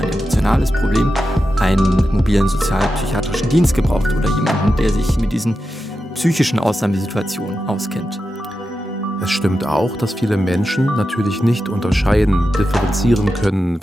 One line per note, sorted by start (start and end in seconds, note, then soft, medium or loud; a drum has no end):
0.00 0.29 E1 loud
0.00 1.95 E3 medium
0.00 1.95 B3 medium
0.00 1.95 D4 medium
0.00 5.26 D4 medium
0.00 1.95 G4 medium
0.00 1.95 E5 medium
0.00 cross-stick loud
0.12 closed hi-hat medium
0.19 closed hi-hat medium
0.26 closed hi-hat soft
0.33 0.53 E1 loud
0.33 kick loud
0.33 closed hi-hat medium
0.54 1.33 E1 loud
0.54 kick loud
0.74 0.94 F#6 medium
0.95 1.54 D6 medium
0.95 closed hi-hat medium
1.16 clap loud
1.16 closed hi-hat medium
1.37 1.96 E1 loud
1.37 kick medium
1.57 1.77 E6 medium
1.57 closed hi-hat medium
1.78 1.98 D6 medium
1.78 closed hi-hat medium
1.85 closed hi-hat soft
1.92 closed hi-hat soft
1.98 2.19 D1 loud
1.98 5.27 D3 medium
1.98 5.27 A3 medium
1.98 5.26 C4 medium
1.98 5.26 F#4 medium
1.98 5.26 C5 medium
1.98 5.26 F#5 medium
1.98 kick loud
1.98 closed hi-hat medium
2.19 3.60 D1 loud
2.19 kick loud
2.40 2.60 D6 medium
2.60 2.80 E6 medium
2.60 cross-stick medium
2.60 closed hi-hat medium
2.81 clap loud
2.81 closed hi-hat medium
3.23 closed hi-hat medium
3.34 cross-stick loud
3.43 closed hi-hat medium
3.50 closed hi-hat medium
3.57 closed hi-hat soft
3.64 3.84 D1 loud
3.64 kick loud
3.64 closed hi-hat medium
3.85 4.34 D1 loud
3.85 kick loud
4.05 4.25 F#6 medium
4.26 5.26 D6 medium
4.26 open hi-hat medium
4.47 clap loud
4.47 closed hi-hat medium
4.68 5.07 D1 loud
4.68 kick medium
4.79 cross-stick medium
4.89 closed hi-hat medium
5.09 5.29 D1 loud
5.09 kick medium
5.09 closed hi-hat medium
5.19 closed hi-hat soft
5.30 11.88 G2 medium
5.30 11.88 G3 medium
5.30 11.88 B3 medium
5.30 11.88 G4 medium
5.30 8.57 F#5 medium
5.30 11.88 F#5 medium
5.71 5.91 D6 medium
5.92 6.12 E6 medium
7.36 7.56 F#6 medium
7.57 8.16 D6 medium
8.19 8.39 E6 medium
8.40 8.60 D6 medium
8.61 11.88 E4 medium
9.03 9.22 D6 medium
9.23 9.43 E6 medium
10.68 10.88 F#6 medium
10.88 11.88 D6 medium
11.92 12.12 G1 loud
11.92 13.48 G3 medium
11.92 13.48 B3 medium
11.92 13.48 D4 medium
11.92 13.48 G4 medium
11.92 13.48 B4 medium
11.92 13.48 F#5 medium
11.92 kick loud
11.92 closed hi-hat medium
12.12 13.48 G1 loud
12.12 kick loud
12.33 12.53 D6 medium
12.54 12.74 E6 medium
12.54 cross-stick medium
12.54 closed hi-hat medium
12.74 clap loud
12.74 closed hi-hat medium
13.16 closed hi-hat medium
13.27 cross-stick loud
13.37 closed hi-hat medium
13.43 closed hi-hat soft